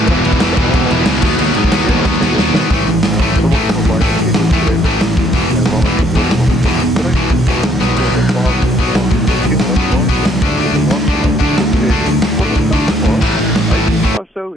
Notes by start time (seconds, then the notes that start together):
0.07 E1 E2 B2 E3, kick, crash
0.24 E1 E2 B2 E3, crash
0.33 kick
0.40 E1 E2 B2 E3, snare, crash
0.57 E1 E2 B2 E3, kick, crash
0.73 E1 E2 B2 E3, kick, crash
0.90 E1 E2 B2 E3, crash
1.05 C#2 E2 B2 E3, snare, crash
1.21 D#2 B2 F#3 B3, kick, crash
1.39 D#2 B2 F#3 B3, crash
1.55 G#2 B2 F#3 B3, crash
1.64 kick
1.72 D#2 B2 F#3 B3, snare, crash
1.88 D#2 B2 F#3 B3, kick, crash
2.04 D#2 B2 F#3 B3, kick, snare
2.21 D#2 B2 F#3 B3, snare
2.37 D#2 B2 F#3 B3, snare
2.54 B2 D#3 F#3 B3, snare
2.70 A1 A2 E3 A3, kick, open hi-hat
2.86 A1 A2 E3, open hi-hat
3.03 A1 A2 E3, snare, open hi-hat
3.19 A1 A2 E3 A3, kick, open hi-hat
3.35 A1 A2 E3, kick, open hi-hat
3.52 A2 E3 A3, kick, open hi-hat
3.69 A1 A2 E3, snare, open hi-hat
3.85 F#2 A2 E3, kick, open hi-hat
4.01 A1 A2 E3 A3, kick, open hi-hat
4.19 A1 A2 E3, open hi-hat
4.34 A1 A2 E3, snare, open hi-hat
4.51 E2 A2 E3 A3, kick, open hi-hat
4.67 E2 A2 E3, kick, open hi-hat
4.84 A1 A2 E3 A3, kick, open hi-hat
5.01 A1 A2 E3, snare, open hi-hat
5.17 E2 A2 E3, kick, open hi-hat
5.33 E1 E2 B2 E3, kick, open hi-hat
5.49 E1 E2 B2, open hi-hat
5.65 E1 E2 B2, snare, open hi-hat
5.82 E1 E2 B2 E3, kick, open hi-hat
5.98 E1 E2 B2, kick, open hi-hat
6.15 E2 B2 E3, kick, open hi-hat
6.31 E1 E2 B2, snare, open hi-hat
6.47 C#2 E2 B2, kick, open hi-hat
6.63 E1 E2 B2, kick, open hi-hat
6.67 E3
6.80 E1 E2 B2, open hi-hat
6.96 E1 E2 B2, snare, open hi-hat
7.13 B1 E2 B2 E3, kick, open hi-hat
7.30 B1 E2 B2, kick, open hi-hat
7.46 E1 E2 B2 E3, kick, open hi-hat
7.63 C#2 E2 B2, snare, open hi-hat
7.80 B1 B2 F#3 B3, snare
7.96 B1 B2 F#3 B3, crash
8.11 B1 B2, open hi-hat
8.15 F#3
8.28 B1 B2 F#3, snare, open hi-hat
8.45 B1 B2 F#3 B3, kick, open hi-hat
8.62 B1 B2 F#3, kick, open hi-hat
8.79 B2 F#3 B3, kick, open hi-hat
8.94 B1 B2 F#3, snare, open hi-hat
9.11 A2 B2 F#3, kick, open hi-hat
9.27 B1 B2 F#3 B3, kick, open hi-hat
9.43 B1 B2 F#3, open hi-hat
9.59 B1 B2 F#3, snare, open hi-hat
9.75 F#2 B2 F#3 B3, kick, open hi-hat
9.91 F#2 B2 F#3, kick, open hi-hat
10.09 B1 B2 F#3 B3, kick, open hi-hat
10.25 C#2 B2 F#3, snare, open hi-hat
10.41 D2 D3 A3 D4, kick, open hi-hat
10.58 D2 D3 A3 D4, open hi-hat
10.73 D2 D3 A3, open hi-hat
10.90 D2 D3 A3, snare, open hi-hat
11.08 D2 D3 A3 D4, kick, open hi-hat
11.24 D2 D3 A3, kick, open hi-hat
11.39 D3 A3 D4, kick
11.44 D4
11.56 D2 D3 A3, snare, open hi-hat
11.73 B2 D3 A3, kick, open hi-hat
11.88 D2 D3 A3 D4, kick, open hi-hat
12.06 D2 D3 A3, open hi-hat
12.22 D2 D3 A3, snare, open hi-hat
12.39 A2 D3 A3 D4, kick, open hi-hat
12.55 A2 D3 A3, kick, open hi-hat
12.72 D2 D3 A3 D4, kick, open hi-hat
12.88 D2 D3 A3, snare, open hi-hat
13.05 A2 D3 A3, kick, open hi-hat
13.21 A1 A2 E3 A3, kick, crash
13.37 A1 A2 E3, open hi-hat
13.55 A1 A2 E3, snare, open hi-hat
13.71 A1 A2 E3 A3, kick, open hi-hat
13.75 A2
13.87 A1 A2 E3, kick, open hi-hat
14.03 A2 E3 A3, kick, open hi-hat